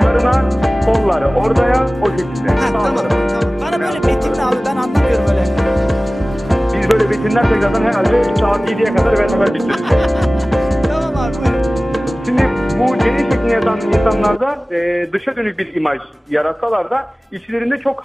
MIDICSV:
0, 0, Header, 1, 5, 480
1, 0, Start_track
1, 0, Tempo, 618557
1, 1209, Time_signature, 4, 2, 24, 8
1, 11141, End_track
2, 0, Start_track
2, 0, Title_t, "Grand piano"
2, 0, Program_c, 0, 0
2, 0, Control_c, 0, 64, 127
2, 0, Note_on_c, 0, 55, 85
2, 6, Note_on_c, 0, 62, 80
2, 12, Note_on_c, 0, 64, 76
2, 19, Control_c, 0, 64, 0
2, 19, Note_on_c, 0, 72, 96
2, 160, Control_c, 0, 64, 127
2, 404, Note_off_c, 0, 55, 0
2, 407, Note_off_c, 0, 62, 0
2, 410, Note_off_c, 0, 64, 0
2, 413, Note_off_c, 0, 72, 0
2, 479, Note_on_c, 0, 55, 83
2, 487, Note_on_c, 0, 62, 77
2, 493, Note_on_c, 0, 64, 78
2, 499, Note_on_c, 0, 67, 96
2, 1033, Note_off_c, 0, 55, 0
2, 1037, Note_off_c, 0, 62, 0
2, 1040, Note_off_c, 0, 64, 0
2, 1043, Note_off_c, 0, 67, 0
2, 1200, Note_on_c, 0, 58, 82
2, 1206, Note_on_c, 0, 60, 75
2, 1213, Note_on_c, 0, 65, 77
2, 1218, Control_c, 0, 64, 0
2, 1220, Note_on_c, 0, 72, 91
2, 1376, Control_c, 0, 64, 127
2, 1922, Note_on_c, 0, 55, 86
2, 1924, Note_off_c, 0, 58, 0
2, 1924, Note_off_c, 0, 65, 0
2, 1927, Note_off_c, 0, 60, 0
2, 1929, Note_on_c, 0, 62, 83
2, 1934, Note_off_c, 0, 72, 0
2, 1936, Note_on_c, 0, 65, 79
2, 1938, Control_c, 0, 64, 0
2, 1942, Note_on_c, 0, 69, 78
2, 1992, Note_on_c, 0, 70, 99
2, 1994, Note_off_c, 0, 69, 0
2, 2053, Control_c, 0, 64, 127
2, 2325, Note_off_c, 0, 55, 0
2, 2328, Note_off_c, 0, 62, 0
2, 2332, Note_off_c, 0, 65, 0
2, 2360, Note_off_c, 0, 70, 0
2, 2403, Note_on_c, 0, 55, 81
2, 2408, Note_on_c, 0, 62, 74
2, 2415, Note_on_c, 0, 65, 75
2, 2421, Note_on_c, 0, 70, 91
2, 2955, Note_off_c, 0, 55, 0
2, 2957, Note_off_c, 0, 62, 0
2, 2961, Note_off_c, 0, 65, 0
2, 2964, Note_off_c, 0, 70, 0
2, 3122, Note_on_c, 0, 56, 67
2, 3129, Note_on_c, 0, 60, 74
2, 3134, Note_on_c, 0, 65, 76
2, 3139, Control_c, 0, 64, 0
2, 3141, Note_on_c, 0, 72, 89
2, 3172, Note_on_c, 0, 57, 80
2, 3184, Note_off_c, 0, 56, 0
2, 3283, Control_c, 0, 64, 127
2, 3840, Note_on_c, 0, 55, 86
2, 3847, Note_on_c, 0, 62, 83
2, 3848, Note_off_c, 0, 60, 0
2, 3851, Note_off_c, 0, 65, 0
2, 3853, Note_on_c, 0, 64, 78
2, 3854, Note_off_c, 0, 72, 0
2, 3860, Control_c, 0, 64, 0
2, 3860, Note_on_c, 0, 70, 76
2, 3870, Note_off_c, 0, 57, 0
2, 3910, Note_on_c, 0, 72, 99
2, 3913, Note_off_c, 0, 70, 0
2, 3989, Control_c, 0, 64, 127
2, 4244, Note_off_c, 0, 55, 0
2, 4247, Note_off_c, 0, 62, 0
2, 4250, Note_off_c, 0, 64, 0
2, 4279, Note_off_c, 0, 72, 0
2, 4321, Note_on_c, 0, 55, 79
2, 4328, Note_on_c, 0, 62, 73
2, 4333, Note_on_c, 0, 64, 80
2, 4340, Note_on_c, 0, 70, 73
2, 4390, Note_on_c, 0, 72, 90
2, 4393, Note_off_c, 0, 70, 0
2, 4874, Note_off_c, 0, 55, 0
2, 4877, Note_off_c, 0, 62, 0
2, 4880, Note_off_c, 0, 64, 0
2, 4908, Note_off_c, 0, 72, 0
2, 5040, Note_on_c, 0, 58, 83
2, 5046, Note_on_c, 0, 60, 76
2, 5052, Note_on_c, 0, 65, 78
2, 5059, Note_on_c, 0, 72, 89
2, 5060, Control_c, 0, 64, 0
2, 5207, Control_c, 0, 64, 127
2, 5759, Note_on_c, 0, 55, 87
2, 5761, Note_off_c, 0, 65, 0
2, 5764, Note_off_c, 0, 58, 0
2, 5766, Note_on_c, 0, 62, 78
2, 5767, Note_off_c, 0, 60, 0
2, 5772, Note_on_c, 0, 65, 77
2, 5773, Note_off_c, 0, 72, 0
2, 5778, Note_on_c, 0, 70, 94
2, 5780, Control_c, 0, 64, 0
2, 5911, Control_c, 0, 64, 127
2, 6163, Note_off_c, 0, 55, 0
2, 6167, Note_off_c, 0, 62, 0
2, 6170, Note_off_c, 0, 65, 0
2, 6173, Note_off_c, 0, 70, 0
2, 6238, Note_on_c, 0, 55, 83
2, 6245, Note_on_c, 0, 62, 73
2, 6250, Note_on_c, 0, 65, 73
2, 6257, Note_on_c, 0, 68, 74
2, 6308, Note_on_c, 0, 69, 93
2, 6312, Note_off_c, 0, 68, 0
2, 6792, Note_off_c, 0, 55, 0
2, 6796, Note_off_c, 0, 62, 0
2, 6798, Note_off_c, 0, 65, 0
2, 6827, Note_off_c, 0, 69, 0
2, 6959, Note_on_c, 0, 57, 82
2, 6965, Note_on_c, 0, 60, 74
2, 6971, Note_on_c, 0, 65, 73
2, 6979, Control_c, 0, 64, 0
2, 6979, Note_on_c, 0, 70, 71
2, 7029, Note_on_c, 0, 72, 90
2, 7032, Note_off_c, 0, 70, 0
2, 7129, Control_c, 0, 64, 127
2, 7680, Note_on_c, 0, 55, 89
2, 7683, Note_off_c, 0, 57, 0
2, 7686, Note_off_c, 0, 60, 0
2, 7687, Note_on_c, 0, 62, 78
2, 7689, Note_off_c, 0, 65, 0
2, 7689, Note_off_c, 0, 72, 0
2, 7693, Note_on_c, 0, 64, 82
2, 7699, Control_c, 0, 64, 0
2, 7700, Note_on_c, 0, 72, 99
2, 7848, Control_c, 0, 64, 127
2, 8084, Note_off_c, 0, 55, 0
2, 8088, Note_off_c, 0, 62, 0
2, 8091, Note_off_c, 0, 64, 0
2, 8094, Note_off_c, 0, 72, 0
2, 8160, Note_on_c, 0, 55, 85
2, 8166, Note_on_c, 0, 62, 76
2, 8173, Note_on_c, 0, 64, 80
2, 8178, Note_on_c, 0, 72, 93
2, 8713, Note_off_c, 0, 55, 0
2, 8716, Note_off_c, 0, 62, 0
2, 8720, Note_off_c, 0, 64, 0
2, 8722, Note_off_c, 0, 72, 0
2, 8883, Note_on_c, 0, 58, 82
2, 8889, Note_on_c, 0, 60, 76
2, 8896, Note_on_c, 0, 65, 80
2, 8899, Control_c, 0, 64, 0
2, 8903, Note_on_c, 0, 70, 77
2, 8952, Note_on_c, 0, 72, 91
2, 8954, Note_off_c, 0, 70, 0
2, 9034, Control_c, 0, 64, 127
2, 9602, Note_off_c, 0, 65, 0
2, 9602, Note_on_c, 0, 55, 90
2, 9605, Note_off_c, 0, 58, 0
2, 9608, Note_off_c, 0, 60, 0
2, 9608, Note_on_c, 0, 62, 79
2, 9614, Note_on_c, 0, 65, 81
2, 9619, Control_c, 0, 64, 0
2, 9620, Note_on_c, 0, 69, 80
2, 9640, Note_off_c, 0, 72, 0
2, 9672, Note_on_c, 0, 70, 92
2, 9673, Note_off_c, 0, 69, 0
2, 9759, Control_c, 0, 64, 127
2, 10005, Note_off_c, 0, 55, 0
2, 10008, Note_off_c, 0, 62, 0
2, 10011, Note_off_c, 0, 65, 0
2, 10040, Note_off_c, 0, 70, 0
2, 10082, Note_on_c, 0, 55, 85
2, 10088, Note_on_c, 0, 62, 79
2, 10094, Note_on_c, 0, 65, 77
2, 10101, Note_on_c, 0, 70, 92
2, 10634, Note_off_c, 0, 55, 0
2, 10637, Note_off_c, 0, 62, 0
2, 10640, Note_off_c, 0, 65, 0
2, 10644, Note_off_c, 0, 70, 0
2, 10800, Note_on_c, 0, 57, 85
2, 10807, Note_on_c, 0, 60, 80
2, 10813, Note_on_c, 0, 65, 73
2, 10818, Control_c, 0, 64, 0
2, 10820, Note_on_c, 0, 72, 91
2, 10934, Control_c, 0, 64, 127
2, 11141, Note_off_c, 0, 57, 0
2, 11141, Note_off_c, 0, 60, 0
2, 11141, Note_off_c, 0, 65, 0
2, 11141, Note_off_c, 0, 72, 0
2, 11141, End_track
3, 0, Start_track
3, 0, Title_t, "Ambient pad"
3, 0, Program_c, 1, 92
3, 0, Note_on_c, 1, 60, 76
3, 10, Note_on_c, 1, 64, 88
3, 11, Note_on_c, 1, 48, 79
3, 13, Note_on_c, 1, 62, 70
3, 1198, Note_off_c, 1, 48, 0
3, 1198, Note_off_c, 1, 64, 0
3, 1199, Note_off_c, 1, 62, 0
3, 1212, Note_on_c, 1, 65, 92
3, 1902, Note_off_c, 1, 60, 0
3, 1930, Note_on_c, 1, 55, 79
3, 1930, Note_on_c, 1, 62, 72
3, 1931, Note_on_c, 1, 70, 89
3, 3118, Note_off_c, 1, 55, 0
3, 3118, Note_off_c, 1, 62, 0
3, 3118, Note_off_c, 1, 70, 0
3, 3824, Note_off_c, 1, 65, 0
3, 3847, Note_on_c, 1, 48, 79
3, 3847, Note_on_c, 1, 60, 72
3, 3847, Note_on_c, 1, 64, 85
3, 3849, Note_on_c, 1, 62, 68
3, 5036, Note_off_c, 1, 48, 0
3, 5036, Note_off_c, 1, 60, 0
3, 5036, Note_off_c, 1, 64, 0
3, 5037, Note_off_c, 1, 62, 0
3, 5764, Note_on_c, 1, 55, 81
3, 5764, Note_on_c, 1, 62, 69
3, 5764, Note_on_c, 1, 65, 70
3, 5767, Note_on_c, 1, 58, 82
3, 6954, Note_off_c, 1, 65, 0
3, 6955, Note_off_c, 1, 55, 0
3, 6955, Note_off_c, 1, 62, 0
3, 6956, Note_off_c, 1, 58, 0
3, 6968, Note_on_c, 1, 60, 77
3, 7685, Note_on_c, 1, 62, 70
3, 7685, Note_on_c, 1, 64, 84
3, 7686, Note_on_c, 1, 48, 80
3, 8875, Note_off_c, 1, 62, 0
3, 8875, Note_off_c, 1, 64, 0
3, 8876, Note_off_c, 1, 48, 0
3, 8887, Note_on_c, 1, 65, 90
3, 9582, Note_off_c, 1, 60, 0
3, 9610, Note_on_c, 1, 55, 81
3, 9610, Note_on_c, 1, 62, 73
3, 9611, Note_on_c, 1, 70, 86
3, 10798, Note_off_c, 1, 55, 0
3, 10798, Note_off_c, 1, 62, 0
3, 10798, Note_off_c, 1, 70, 0
3, 10810, Note_on_c, 1, 60, 74
3, 11141, Note_off_c, 1, 60, 0
3, 11141, Note_off_c, 1, 65, 0
3, 11141, End_track
4, 0, Start_track
4, 0, Title_t, "Log drum bass"
4, 0, Program_c, 2, 39
4, 12, Note_on_c, 2, 36, 101
4, 216, Note_off_c, 2, 36, 0
4, 250, Note_on_c, 2, 36, 102
4, 574, Note_off_c, 2, 36, 0
4, 628, Note_on_c, 2, 33, 92
4, 714, Note_off_c, 2, 33, 0
4, 970, Note_on_c, 2, 29, 90
4, 1175, Note_off_c, 2, 29, 0
4, 1210, Note_on_c, 2, 34, 94
4, 1899, Note_off_c, 2, 34, 0
4, 1931, Note_on_c, 2, 31, 106
4, 2255, Note_off_c, 2, 31, 0
4, 3130, Note_on_c, 2, 29, 99
4, 3454, Note_off_c, 2, 29, 0
4, 3851, Note_on_c, 2, 36, 100
4, 4056, Note_off_c, 2, 36, 0
4, 4090, Note_on_c, 2, 36, 103
4, 4414, Note_off_c, 2, 36, 0
4, 4469, Note_on_c, 2, 33, 92
4, 4555, Note_off_c, 2, 33, 0
4, 4810, Note_on_c, 2, 29, 86
4, 5015, Note_off_c, 2, 29, 0
4, 5049, Note_on_c, 2, 34, 96
4, 5738, Note_off_c, 2, 34, 0
4, 5770, Note_on_c, 2, 31, 107
4, 6094, Note_off_c, 2, 31, 0
4, 6969, Note_on_c, 2, 29, 100
4, 7294, Note_off_c, 2, 29, 0
4, 7690, Note_on_c, 2, 36, 97
4, 7895, Note_off_c, 2, 36, 0
4, 7927, Note_on_c, 2, 36, 101
4, 8253, Note_off_c, 2, 36, 0
4, 8307, Note_on_c, 2, 33, 87
4, 8394, Note_off_c, 2, 33, 0
4, 8649, Note_on_c, 2, 29, 89
4, 8855, Note_off_c, 2, 29, 0
4, 8889, Note_on_c, 2, 34, 100
4, 9578, Note_off_c, 2, 34, 0
4, 9611, Note_on_c, 2, 31, 111
4, 9935, Note_off_c, 2, 31, 0
4, 10810, Note_on_c, 2, 29, 97
4, 11135, Note_off_c, 2, 29, 0
4, 11141, End_track
5, 0, Start_track
5, 0, Title_t, "Drums"
5, 9, Note_on_c, 9, 82, 52
5, 12, Note_on_c, 9, 36, 83
5, 86, Note_off_c, 9, 82, 0
5, 89, Note_off_c, 9, 36, 0
5, 148, Note_on_c, 9, 82, 50
5, 226, Note_off_c, 9, 82, 0
5, 254, Note_on_c, 9, 82, 65
5, 332, Note_off_c, 9, 82, 0
5, 393, Note_on_c, 9, 82, 55
5, 471, Note_off_c, 9, 82, 0
5, 488, Note_on_c, 9, 36, 89
5, 492, Note_on_c, 9, 82, 60
5, 494, Note_on_c, 9, 37, 96
5, 566, Note_off_c, 9, 36, 0
5, 569, Note_off_c, 9, 82, 0
5, 571, Note_off_c, 9, 37, 0
5, 633, Note_on_c, 9, 82, 55
5, 711, Note_off_c, 9, 82, 0
5, 729, Note_on_c, 9, 82, 70
5, 732, Note_on_c, 9, 36, 94
5, 737, Note_on_c, 9, 37, 96
5, 807, Note_off_c, 9, 82, 0
5, 810, Note_off_c, 9, 36, 0
5, 814, Note_off_c, 9, 37, 0
5, 867, Note_on_c, 9, 82, 43
5, 944, Note_off_c, 9, 82, 0
5, 1115, Note_on_c, 9, 82, 44
5, 1192, Note_off_c, 9, 82, 0
5, 1210, Note_on_c, 9, 82, 82
5, 1211, Note_on_c, 9, 36, 110
5, 1288, Note_off_c, 9, 36, 0
5, 1288, Note_off_c, 9, 82, 0
5, 1352, Note_on_c, 9, 82, 56
5, 1430, Note_off_c, 9, 82, 0
5, 1452, Note_on_c, 9, 82, 53
5, 1530, Note_off_c, 9, 82, 0
5, 1590, Note_on_c, 9, 82, 50
5, 1593, Note_on_c, 9, 37, 119
5, 1668, Note_off_c, 9, 82, 0
5, 1671, Note_off_c, 9, 37, 0
5, 1693, Note_on_c, 9, 82, 80
5, 1770, Note_off_c, 9, 82, 0
5, 1827, Note_on_c, 9, 82, 49
5, 1905, Note_off_c, 9, 82, 0
5, 1928, Note_on_c, 9, 82, 52
5, 1931, Note_on_c, 9, 36, 82
5, 2005, Note_off_c, 9, 82, 0
5, 2009, Note_off_c, 9, 36, 0
5, 2066, Note_on_c, 9, 82, 51
5, 2144, Note_off_c, 9, 82, 0
5, 2171, Note_on_c, 9, 82, 65
5, 2248, Note_off_c, 9, 82, 0
5, 2309, Note_on_c, 9, 82, 55
5, 2387, Note_off_c, 9, 82, 0
5, 2408, Note_on_c, 9, 36, 86
5, 2410, Note_on_c, 9, 82, 61
5, 2413, Note_on_c, 9, 37, 95
5, 2485, Note_off_c, 9, 36, 0
5, 2488, Note_off_c, 9, 82, 0
5, 2490, Note_off_c, 9, 37, 0
5, 2551, Note_on_c, 9, 82, 56
5, 2629, Note_off_c, 9, 82, 0
5, 2646, Note_on_c, 9, 82, 71
5, 2651, Note_on_c, 9, 36, 96
5, 2653, Note_on_c, 9, 37, 98
5, 2724, Note_off_c, 9, 82, 0
5, 2729, Note_off_c, 9, 36, 0
5, 2731, Note_off_c, 9, 37, 0
5, 2783, Note_on_c, 9, 82, 43
5, 2861, Note_off_c, 9, 82, 0
5, 2892, Note_on_c, 9, 37, 89
5, 2970, Note_off_c, 9, 37, 0
5, 3034, Note_on_c, 9, 82, 45
5, 3111, Note_off_c, 9, 82, 0
5, 3129, Note_on_c, 9, 82, 83
5, 3130, Note_on_c, 9, 36, 111
5, 3206, Note_off_c, 9, 82, 0
5, 3207, Note_off_c, 9, 36, 0
5, 3269, Note_on_c, 9, 82, 54
5, 3347, Note_off_c, 9, 82, 0
5, 3369, Note_on_c, 9, 82, 56
5, 3447, Note_off_c, 9, 82, 0
5, 3506, Note_on_c, 9, 82, 49
5, 3509, Note_on_c, 9, 37, 112
5, 3583, Note_off_c, 9, 82, 0
5, 3587, Note_off_c, 9, 37, 0
5, 3608, Note_on_c, 9, 82, 79
5, 3685, Note_off_c, 9, 82, 0
5, 3745, Note_on_c, 9, 82, 51
5, 3823, Note_off_c, 9, 82, 0
5, 3847, Note_on_c, 9, 82, 53
5, 3850, Note_on_c, 9, 36, 81
5, 3924, Note_off_c, 9, 82, 0
5, 3928, Note_off_c, 9, 36, 0
5, 3985, Note_on_c, 9, 82, 51
5, 4063, Note_off_c, 9, 82, 0
5, 4090, Note_on_c, 9, 82, 60
5, 4167, Note_off_c, 9, 82, 0
5, 4230, Note_on_c, 9, 82, 55
5, 4307, Note_off_c, 9, 82, 0
5, 4327, Note_on_c, 9, 36, 88
5, 4330, Note_on_c, 9, 82, 60
5, 4332, Note_on_c, 9, 37, 96
5, 4405, Note_off_c, 9, 36, 0
5, 4408, Note_off_c, 9, 82, 0
5, 4410, Note_off_c, 9, 37, 0
5, 4473, Note_on_c, 9, 82, 55
5, 4550, Note_off_c, 9, 82, 0
5, 4569, Note_on_c, 9, 82, 68
5, 4571, Note_on_c, 9, 36, 96
5, 4576, Note_on_c, 9, 37, 95
5, 4647, Note_off_c, 9, 82, 0
5, 4649, Note_off_c, 9, 36, 0
5, 4654, Note_off_c, 9, 37, 0
5, 4704, Note_on_c, 9, 82, 46
5, 4782, Note_off_c, 9, 82, 0
5, 4953, Note_on_c, 9, 82, 45
5, 5030, Note_off_c, 9, 82, 0
5, 5049, Note_on_c, 9, 82, 83
5, 5050, Note_on_c, 9, 36, 108
5, 5127, Note_off_c, 9, 36, 0
5, 5127, Note_off_c, 9, 82, 0
5, 5193, Note_on_c, 9, 82, 53
5, 5271, Note_off_c, 9, 82, 0
5, 5292, Note_on_c, 9, 82, 56
5, 5370, Note_off_c, 9, 82, 0
5, 5426, Note_on_c, 9, 82, 50
5, 5430, Note_on_c, 9, 37, 110
5, 5504, Note_off_c, 9, 82, 0
5, 5507, Note_off_c, 9, 37, 0
5, 5529, Note_on_c, 9, 82, 78
5, 5607, Note_off_c, 9, 82, 0
5, 5666, Note_on_c, 9, 82, 49
5, 5744, Note_off_c, 9, 82, 0
5, 5770, Note_on_c, 9, 36, 83
5, 5848, Note_off_c, 9, 36, 0
5, 5906, Note_on_c, 9, 82, 51
5, 5984, Note_off_c, 9, 82, 0
5, 6010, Note_on_c, 9, 82, 62
5, 6088, Note_off_c, 9, 82, 0
5, 6148, Note_on_c, 9, 82, 54
5, 6226, Note_off_c, 9, 82, 0
5, 6246, Note_on_c, 9, 36, 90
5, 6248, Note_on_c, 9, 82, 61
5, 6250, Note_on_c, 9, 37, 95
5, 6323, Note_off_c, 9, 36, 0
5, 6325, Note_off_c, 9, 82, 0
5, 6328, Note_off_c, 9, 37, 0
5, 6390, Note_on_c, 9, 82, 55
5, 6467, Note_off_c, 9, 82, 0
5, 6486, Note_on_c, 9, 82, 71
5, 6490, Note_on_c, 9, 36, 94
5, 6563, Note_off_c, 9, 82, 0
5, 6567, Note_off_c, 9, 36, 0
5, 6625, Note_on_c, 9, 82, 44
5, 6702, Note_off_c, 9, 82, 0
5, 6731, Note_on_c, 9, 37, 89
5, 6731, Note_on_c, 9, 82, 58
5, 6808, Note_off_c, 9, 82, 0
5, 6809, Note_off_c, 9, 37, 0
5, 6873, Note_on_c, 9, 82, 46
5, 6951, Note_off_c, 9, 82, 0
5, 6968, Note_on_c, 9, 82, 85
5, 6969, Note_on_c, 9, 36, 112
5, 6970, Note_on_c, 9, 64, 74
5, 7045, Note_off_c, 9, 82, 0
5, 7046, Note_off_c, 9, 36, 0
5, 7048, Note_off_c, 9, 64, 0
5, 7109, Note_on_c, 9, 82, 55
5, 7187, Note_off_c, 9, 82, 0
5, 7208, Note_on_c, 9, 82, 54
5, 7211, Note_on_c, 9, 61, 52
5, 7286, Note_off_c, 9, 82, 0
5, 7288, Note_off_c, 9, 61, 0
5, 7345, Note_on_c, 9, 82, 49
5, 7348, Note_on_c, 9, 37, 114
5, 7354, Note_on_c, 9, 61, 74
5, 7422, Note_off_c, 9, 82, 0
5, 7425, Note_off_c, 9, 37, 0
5, 7432, Note_off_c, 9, 61, 0
5, 7448, Note_on_c, 9, 82, 76
5, 7449, Note_on_c, 9, 60, 77
5, 7526, Note_off_c, 9, 60, 0
5, 7526, Note_off_c, 9, 82, 0
5, 7585, Note_on_c, 9, 82, 49
5, 7662, Note_off_c, 9, 82, 0
5, 7684, Note_on_c, 9, 82, 54
5, 7689, Note_on_c, 9, 36, 82
5, 7762, Note_off_c, 9, 82, 0
5, 7767, Note_off_c, 9, 36, 0
5, 7824, Note_on_c, 9, 82, 49
5, 7902, Note_off_c, 9, 82, 0
5, 7930, Note_on_c, 9, 64, 74
5, 7930, Note_on_c, 9, 82, 65
5, 8008, Note_off_c, 9, 64, 0
5, 8008, Note_off_c, 9, 82, 0
5, 8069, Note_on_c, 9, 82, 54
5, 8147, Note_off_c, 9, 82, 0
5, 8167, Note_on_c, 9, 36, 92
5, 8169, Note_on_c, 9, 82, 60
5, 8171, Note_on_c, 9, 37, 97
5, 8244, Note_off_c, 9, 36, 0
5, 8246, Note_off_c, 9, 82, 0
5, 8248, Note_off_c, 9, 37, 0
5, 8310, Note_on_c, 9, 61, 66
5, 8311, Note_on_c, 9, 82, 55
5, 8387, Note_off_c, 9, 61, 0
5, 8389, Note_off_c, 9, 82, 0
5, 8408, Note_on_c, 9, 82, 72
5, 8409, Note_on_c, 9, 60, 69
5, 8409, Note_on_c, 9, 61, 73
5, 8411, Note_on_c, 9, 36, 92
5, 8416, Note_on_c, 9, 37, 97
5, 8486, Note_off_c, 9, 60, 0
5, 8486, Note_off_c, 9, 61, 0
5, 8486, Note_off_c, 9, 82, 0
5, 8489, Note_off_c, 9, 36, 0
5, 8493, Note_off_c, 9, 37, 0
5, 8546, Note_on_c, 9, 82, 43
5, 8624, Note_off_c, 9, 82, 0
5, 8649, Note_on_c, 9, 64, 70
5, 8727, Note_off_c, 9, 64, 0
5, 8795, Note_on_c, 9, 82, 47
5, 8873, Note_off_c, 9, 82, 0
5, 8889, Note_on_c, 9, 82, 84
5, 8890, Note_on_c, 9, 36, 110
5, 8891, Note_on_c, 9, 64, 74
5, 8967, Note_off_c, 9, 82, 0
5, 8968, Note_off_c, 9, 36, 0
5, 8968, Note_off_c, 9, 64, 0
5, 9030, Note_on_c, 9, 82, 54
5, 9107, Note_off_c, 9, 82, 0
5, 9128, Note_on_c, 9, 82, 54
5, 9130, Note_on_c, 9, 61, 56
5, 9206, Note_off_c, 9, 82, 0
5, 9208, Note_off_c, 9, 61, 0
5, 9266, Note_on_c, 9, 82, 49
5, 9270, Note_on_c, 9, 37, 118
5, 9275, Note_on_c, 9, 61, 75
5, 9344, Note_off_c, 9, 82, 0
5, 9347, Note_off_c, 9, 37, 0
5, 9353, Note_off_c, 9, 61, 0
5, 9368, Note_on_c, 9, 60, 75
5, 9370, Note_on_c, 9, 82, 78
5, 9446, Note_off_c, 9, 60, 0
5, 9447, Note_off_c, 9, 82, 0
5, 9505, Note_on_c, 9, 82, 51
5, 9583, Note_off_c, 9, 82, 0
5, 9608, Note_on_c, 9, 82, 54
5, 9611, Note_on_c, 9, 36, 83
5, 9686, Note_off_c, 9, 82, 0
5, 9689, Note_off_c, 9, 36, 0
5, 9748, Note_on_c, 9, 82, 49
5, 9826, Note_off_c, 9, 82, 0
5, 9852, Note_on_c, 9, 64, 75
5, 9852, Note_on_c, 9, 82, 64
5, 9929, Note_off_c, 9, 82, 0
5, 9930, Note_off_c, 9, 64, 0
5, 9991, Note_on_c, 9, 82, 54
5, 10068, Note_off_c, 9, 82, 0
5, 10089, Note_on_c, 9, 36, 87
5, 10092, Note_on_c, 9, 82, 62
5, 10094, Note_on_c, 9, 37, 97
5, 10166, Note_off_c, 9, 36, 0
5, 10169, Note_off_c, 9, 82, 0
5, 10172, Note_off_c, 9, 37, 0
5, 10230, Note_on_c, 9, 61, 67
5, 10232, Note_on_c, 9, 82, 54
5, 10307, Note_off_c, 9, 61, 0
5, 10310, Note_off_c, 9, 82, 0
5, 10328, Note_on_c, 9, 60, 74
5, 10328, Note_on_c, 9, 61, 75
5, 10329, Note_on_c, 9, 82, 72
5, 10332, Note_on_c, 9, 36, 91
5, 10336, Note_on_c, 9, 37, 96
5, 10405, Note_off_c, 9, 60, 0
5, 10405, Note_off_c, 9, 61, 0
5, 10407, Note_off_c, 9, 82, 0
5, 10410, Note_off_c, 9, 36, 0
5, 10414, Note_off_c, 9, 37, 0
5, 10467, Note_on_c, 9, 82, 44
5, 10545, Note_off_c, 9, 82, 0
5, 10570, Note_on_c, 9, 64, 71
5, 10571, Note_on_c, 9, 37, 88
5, 10647, Note_off_c, 9, 64, 0
5, 10649, Note_off_c, 9, 37, 0
5, 10714, Note_on_c, 9, 82, 45
5, 10791, Note_off_c, 9, 82, 0
5, 10810, Note_on_c, 9, 36, 112
5, 10810, Note_on_c, 9, 82, 86
5, 10811, Note_on_c, 9, 64, 75
5, 10887, Note_off_c, 9, 82, 0
5, 10888, Note_off_c, 9, 36, 0
5, 10888, Note_off_c, 9, 64, 0
5, 10950, Note_on_c, 9, 82, 55
5, 11028, Note_off_c, 9, 82, 0
5, 11051, Note_on_c, 9, 61, 57
5, 11051, Note_on_c, 9, 82, 54
5, 11128, Note_off_c, 9, 61, 0
5, 11129, Note_off_c, 9, 82, 0
5, 11141, End_track
0, 0, End_of_file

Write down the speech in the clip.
karına, kolları ortaya o şekilde. Ha Sağ tamam tarafında. tamam. Bana veya böyle sol betimle tarafında. abi ben anlamıyorum öyle. Biz böyle betimlersek zaten herhalde saat 7'ye kadar beraber yayını. Tamam abi buyurun. Şimdi bu cenin şeklinde yatan insanlarda e, dışa dönük bir imaj yaratsalar da içlerinde çok